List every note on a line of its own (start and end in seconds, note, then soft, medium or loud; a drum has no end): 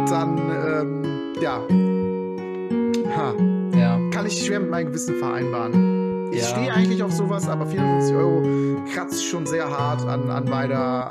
0.00 0.68 C#3 medium
0.00 1.66 G#3 soft
0.00 0.37 C#4 soft
0.00 1.03 E4 medium
0.00 1.36 G#4 medium
0.37 3.76 C#4 soft
0.69 muted steel-string acoustic guitar stroke medium
1.04 1.66 E4 medium
1.37 1.66 B4 medium
1.69 2.70 F#3 medium
1.69 3.68 A#4 medium
2.38 3.68 F#4 medium
2.70 3.04 A#3 medium
3.05 3.38 G#3 medium
3.38 3.72 F#3 medium
3.73 4.72 F3 medium
3.73 5.40 B4 medium
4.40 5.74 B3 medium
4.74 muted steel-string acoustic guitar stroke medium
5.08 5.70 F4 medium
5.42 5.70 B4 soft
5.73 6.74 F#3 medium
5.73 7.72 A#4 medium
6.41 7.72 F#4 medium
6.75 7.08 F#3 medium
7.09 7.42 E3 medium
7.42 7.76 D#3 medium
7.77 8.76 C#3 medium
7.77 9.45 G#4 medium
8.44 9.74 C#4 medium
8.77 muted steel-string acoustic guitar stroke medium
9.12 9.74 E4 medium
9.46 9.75 B4 medium
9.78 10.79 B2 medium
9.78 11.01 B4 medium
10.47 11.01 B3 medium
10.80 muted steel-string acoustic guitar stroke medium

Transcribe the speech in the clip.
dann, ähm, ja. Ha. Ja. Kann ich schwer mit meinem Gewissen vereinbaren. Ich ja. stehe eigentlich auf sowas, aber 450 Euro kratzt schon sehr hart an, an, meiner,